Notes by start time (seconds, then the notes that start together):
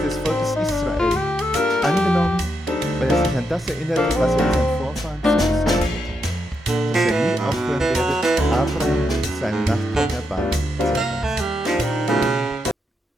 Already playing: F#1 F#3 C4 D4 D#4 A4
0.11 ride
0.24 A1, ride
0.29 C4
0.56 D#4
0.68 G1 D4, ride
0.96 F4, kick
1.11 D2, hi-hat pedal, ride
1.16 G4
1.39 A4, ride
1.53 G2 G3 A#3 D4 F4 A4 A#4, hi-hat pedal, ride
1.69 snare
1.81 G4, muted upright bass stroke, snare, ride
1.96 F2, ride
2.25 kick
2.39 D#2, hi-hat pedal, ride
2.67 G3 C4 D4 D#4 A4, ride
2.81 D2, ride
3.09 F3 A#3 C4 D4 A4, ride
3.24 A#1, ride
3.66 C2, hi-hat pedal, ride
3.96 F3 A#3 C4 D4 A4, ride
4.09 A#1, hi-hat pedal, ride
4.16 C4
4.38 D#3 A3 C4 D4 F#4, ride
4.52 D2, ride
4.95 A1, snare, hi-hat pedal
5.23 A3 C4 D4 D#4 F4 F#4, high tom
5.38 F1 D#4, snare, hi-hat pedal
5.66 F3 A#3 C4 D4 A4, snare
5.81 A#1, kick, crash
6.09 kick
6.23 F2, snare, hi-hat pedal, ride
6.52 muted upright bass stroke, kick
6.66 A#2 D3, hi-hat pedal, ride
6.94 F3, snare, ride
7.08 A2 E3, ride
7.37 G2, ride
7.51 G2 B2, snare, ride
7.67 E2
7.80 C#2 E3, kick
7.94 E2 F#3, hi-hat pedal, ride
8.09 snare
8.22 E3, snare, ride
8.37 D2 D3 F#3 A3 C#4 D4 E4, ride
8.52 A2, snare
8.66 F#2, snare
8.80 C#2 D2 F#3 A3 C#4 D4 F#4, hi-hat pedal, ride
9.09 E2, snare
9.23 E2 F#2, hi-hat pedal, ride
9.51 G#2
9.66 G2 A2, ride
9.95 D3, kick
10.08 D#2, snare, ride
10.37 G3 A3 B3 D4 F4, kick
10.51 D2, hi-hat pedal, ride
10.79 G3 A#3 C4 D4 F4, ride
10.94 C2 A#3, ride
11.23 A3, kick
11.36 D#2 G3, hi-hat pedal, ride
11.65 F3 G3 A#3 C4 D4 D#4, snare, ride
11.79 A#2 D#3, hi-hat pedal, ride
12.07 C#3 F#3 A3 B3 D#4 F4, ride
12.21 B2, ride
12.51 muted upright bass stroke
12.65 A2 G3 A#3 C4 E4 F#4, hi-hat pedal, ride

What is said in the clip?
des Volkes Israel, angenommen, weil er sich an das erinnerte, was er unseren Vorfahren zugesagt hatte, dass er nie aufhören werde, Abraham und seinen Nachkommen Erbarmen zu erweisen.